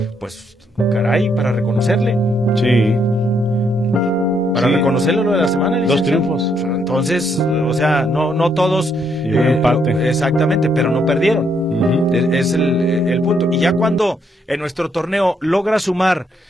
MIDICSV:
0, 0, Header, 1, 2, 480
1, 0, Start_track
1, 0, Tempo, 983607
1, 6, Time_signature, 4, 2, 24, 8
1, 6825, End_track
2, 0, Start_track
2, 0, Title_t, "Tine electric piano"
2, 0, Program_c, 0, 4
2, 0, Control_c, 0, 64, 127
2, 13, Control_c, 0, 64, 0
2, 108, Control_c, 0, 64, 127
2, 379, Note_on_c, 0, 46, 79
2, 383, Note_on_c, 0, 56, 79
2, 386, Note_on_c, 0, 67, 71
2, 389, Note_on_c, 0, 72, 76
2, 392, Note_on_c, 0, 74, 93
2, 677, Note_off_c, 0, 46, 0
2, 678, Note_off_c, 0, 56, 0
2, 680, Note_off_c, 0, 67, 0
2, 681, Note_off_c, 0, 72, 0
2, 683, Note_off_c, 0, 74, 0
2, 859, Note_on_c, 0, 46, 75
2, 863, Note_on_c, 0, 56, 68
2, 866, Note_on_c, 0, 67, 67
2, 869, Note_on_c, 0, 72, 67
2, 872, Note_on_c, 0, 77, 81
2, 1089, Note_off_c, 0, 46, 0
2, 1090, Note_off_c, 0, 56, 0
2, 1092, Note_off_c, 0, 67, 0
2, 1093, Note_off_c, 0, 72, 0
2, 1095, Note_off_c, 0, 77, 0
2, 1200, Note_on_c, 0, 46, 81
2, 1203, Note_on_c, 0, 56, 75
2, 1206, Note_on_c, 0, 67, 75
2, 1210, Note_on_c, 0, 72, 73
2, 1213, Note_on_c, 0, 77, 86
2, 1663, Note_off_c, 0, 46, 0
2, 1665, Note_off_c, 0, 56, 0
2, 1667, Note_off_c, 0, 67, 0
2, 1668, Note_off_c, 0, 72, 0
2, 1670, Note_off_c, 0, 77, 0
2, 1919, Note_on_c, 0, 54, 109
2, 1922, Note_on_c, 0, 61, 99
2, 1926, Note_on_c, 0, 68, 100
2, 1929, Note_on_c, 0, 70, 101
2, 1932, Note_on_c, 0, 77, 118
2, 1933, Control_c, 0, 64, 0
2, 2018, Control_c, 0, 64, 127
2, 2153, Note_off_c, 0, 54, 0
2, 2154, Note_off_c, 0, 61, 0
2, 2156, Note_off_c, 0, 68, 0
2, 2158, Note_off_c, 0, 70, 0
2, 2159, Note_off_c, 0, 77, 0
2, 2299, Note_on_c, 0, 54, 78
2, 2301, Note_on_c, 0, 61, 74
2, 2305, Note_on_c, 0, 68, 70
2, 2308, Note_on_c, 0, 70, 72
2, 2312, Note_on_c, 0, 77, 84
2, 2528, Note_off_c, 0, 54, 0
2, 2530, Note_off_c, 0, 61, 0
2, 2531, Note_off_c, 0, 68, 0
2, 2533, Note_off_c, 0, 70, 0
2, 2535, Note_off_c, 0, 77, 0
2, 2639, Note_on_c, 0, 54, 88
2, 2642, Note_on_c, 0, 61, 79
2, 2645, Note_on_c, 0, 68, 79
2, 2648, Note_on_c, 0, 70, 84
2, 2652, Note_on_c, 0, 77, 101
2, 3269, Note_off_c, 0, 54, 0
2, 3271, Note_off_c, 0, 61, 0
2, 3272, Note_off_c, 0, 68, 0
2, 3274, Note_off_c, 0, 70, 0
2, 3276, Note_off_c, 0, 77, 0
2, 3600, Note_on_c, 0, 51, 90
2, 3603, Note_on_c, 0, 63, 81
2, 3607, Note_on_c, 0, 67, 82
2, 3610, Note_on_c, 0, 72, 82
2, 3613, Control_c, 0, 64, 0
2, 3613, Note_on_c, 0, 77, 94
2, 3704, Control_c, 0, 64, 127
2, 4379, Note_off_c, 0, 51, 0
2, 4380, Note_off_c, 0, 63, 0
2, 4382, Note_off_c, 0, 67, 0
2, 4384, Note_off_c, 0, 72, 0
2, 4385, Note_off_c, 0, 77, 0
2, 4560, Note_on_c, 0, 51, 88
2, 4564, Note_on_c, 0, 63, 81
2, 4567, Note_on_c, 0, 67, 79
2, 4570, Note_on_c, 0, 72, 81
2, 4573, Note_on_c, 0, 77, 97
2, 4878, Note_off_c, 0, 51, 0
2, 4880, Note_off_c, 0, 63, 0
2, 4881, Note_off_c, 0, 67, 0
2, 4883, Note_off_c, 0, 72, 0
2, 4884, Note_off_c, 0, 77, 0
2, 5040, Note_on_c, 0, 51, 86
2, 5044, Note_on_c, 0, 63, 80
2, 5047, Note_on_c, 0, 67, 80
2, 5050, Note_on_c, 0, 72, 82
2, 5053, Note_on_c, 0, 77, 91
2, 5281, Note_off_c, 0, 67, 0
2, 5281, Note_on_c, 0, 52, 92
2, 5283, Note_off_c, 0, 51, 0
2, 5284, Note_on_c, 0, 61, 84
2, 5285, Note_off_c, 0, 63, 0
2, 5287, Note_on_c, 0, 67, 82
2, 5288, Note_off_c, 0, 72, 0
2, 5290, Note_off_c, 0, 77, 0
2, 5291, Note_on_c, 0, 70, 83
2, 5293, Control_c, 0, 64, 0
2, 5294, Note_on_c, 0, 76, 103
2, 5366, Control_c, 0, 64, 127
2, 5683, Note_off_c, 0, 52, 0
2, 5684, Note_off_c, 0, 61, 0
2, 5686, Note_off_c, 0, 67, 0
2, 5688, Note_off_c, 0, 70, 0
2, 5689, Note_off_c, 0, 76, 0
2, 5761, Note_on_c, 0, 53, 108
2, 5764, Note_on_c, 0, 60, 99
2, 5768, Note_on_c, 0, 67, 101
2, 5771, Note_on_c, 0, 68, 101
2, 5772, Control_c, 0, 64, 0
2, 5773, Note_on_c, 0, 75, 122
2, 5858, Control_c, 0, 64, 127
2, 5994, Note_off_c, 0, 53, 0
2, 5995, Note_off_c, 0, 60, 0
2, 5997, Note_off_c, 0, 67, 0
2, 5999, Note_off_c, 0, 68, 0
2, 6000, Note_off_c, 0, 75, 0
2, 6139, Note_on_c, 0, 53, 78
2, 6143, Note_on_c, 0, 60, 73
2, 6146, Note_on_c, 0, 67, 77
2, 6149, Note_on_c, 0, 68, 76
2, 6152, Note_on_c, 0, 75, 90
2, 6369, Note_off_c, 0, 53, 0
2, 6370, Note_off_c, 0, 60, 0
2, 6372, Note_off_c, 0, 67, 0
2, 6374, Note_off_c, 0, 68, 0
2, 6375, Note_off_c, 0, 75, 0
2, 6480, Note_on_c, 0, 53, 88
2, 6484, Note_on_c, 0, 60, 80
2, 6487, Note_on_c, 0, 67, 80
2, 6490, Note_on_c, 0, 68, 84
2, 6493, Note_on_c, 0, 75, 97
2, 6825, Note_off_c, 0, 53, 0
2, 6825, Note_off_c, 0, 60, 0
2, 6825, Note_off_c, 0, 67, 0
2, 6825, Note_off_c, 0, 68, 0
2, 6825, Note_off_c, 0, 75, 0
2, 6825, End_track
0, 0, End_of_file